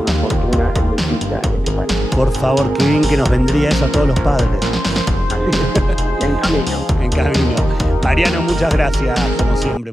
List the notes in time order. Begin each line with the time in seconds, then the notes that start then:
Already playing: D#3 A#3 F4 G4
0.07 D#2, snare, closed hi-hat
0.30 D#2, kick, closed hi-hat
0.53 D#2, kick, closed hi-hat
0.75 D#2, kick, closed hi-hat
0.98 D#2, snare, closed hi-hat
1.21 G1, closed hi-hat
1.44 G#1 C4 G#4 A#4, kick, closed hi-hat
1.66 G#1, closed hi-hat
1.89 G#1, snare, closed hi-hat
2.12 G#1, kick, closed hi-hat
2.35 G#1, closed hi-hat
2.57 G#1, closed hi-hat
2.80 G#1, snare, closed hi-hat
3.03 G#1, open hi-hat
3.25 A#1 F3 C#4 C5, kick, closed hi-hat
3.48 A#1, closed hi-hat
3.71 A#1, snare, closed hi-hat
3.94 A#1, kick, closed hi-hat
4.16 A#1, kick, closed hi-hat
4.39 A#1, kick, closed hi-hat
4.62 A#1, snare, closed hi-hat
4.73 snare
4.85 G1, snare, open hi-hat
4.96 snare
5.07 F1 F3 D#4 G#4, kick, closed hi-hat
5.30 F1, closed hi-hat
5.53 F1, snare, closed hi-hat
5.75 F1, kick, closed hi-hat
5.98 F1, closed hi-hat
6.21 F1, closed hi-hat
6.43 F1, snare, closed hi-hat
6.66 C#2, open hi-hat
6.89 D#2 D#4 G4 A#4, kick, closed hi-hat
7.12 D#2, closed hi-hat
7.34 D#2, snare, closed hi-hat
7.57 D#2, kick, closed hi-hat
7.80 D#2, kick, closed hi-hat
8.03 D#2, kick, closed hi-hat
8.25 D#2, snare, closed hi-hat
8.48 G1, open hi-hat
8.71 G#1 D#3 C4 G#4, kick, closed hi-hat
8.94 G#1, closed hi-hat
9.16 G#1, snare, closed hi-hat
9.39 G#1, kick, closed hi-hat
9.62 G#1, closed hi-hat